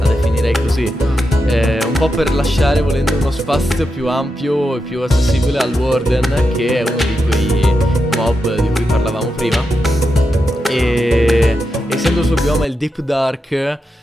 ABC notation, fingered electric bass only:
X:1
M:4/4
L:1/16
Q:"Swing 16ths" 1/4=95
K:B
V:1 name="Fingered electric bass" clef=bass
C,,6 B,,,2 C,,3 z3 F,,,2- | F,,,6 E,,,2 z8 | B,,,3 z3 A,,,3 z4 C,,2 A,,, | B,,,3 z3 A,,,3 z4 B,,, C,,2- |
C,,3 z3 C,,3 z4 B,,, F,,,2 |]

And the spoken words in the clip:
La definirei così. Ah, Eh, un po' per lasciare volendo uno spazio più ampio e più accessibile al Warden, che è uno di quei mob di cui parlavamo prima. E Ah, ok, ok. essendo il suo bioma il Deep Dark,